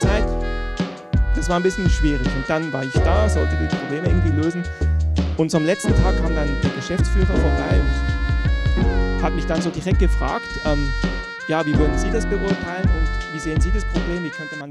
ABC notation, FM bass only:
X:1
M:4/4
L:1/16
Q:"Swing 16ths" 1/4=82
K:Ebdor
V:1 name="FM bass" clef=bass
=E,,,4 z2 ^F,,,2 z F,,, F,,,3 z3 | E,,4 z2 G,,2 z E,, E,,3 z3 | A,,,4 z2 B,,,2 D,, _C,, C,,3 z3 | G,,,4 z2 A,,,2 z F,,, F,,,3 z3 |
F,,,4 z2 G,,,2 z G,,, G,,,3 z3 |]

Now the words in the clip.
Zeit. Das war ein bisschen schwierig. Und dann war ich da, sollte die Probleme irgendwie lösen. Und am letzten Tag kam dann der Geschäftsführer vorbei und hat mich dann so direkt gefragt, ähm, ja, wie würden Sie das beurteilen und wie sehen Sie das Problem, wie könnte man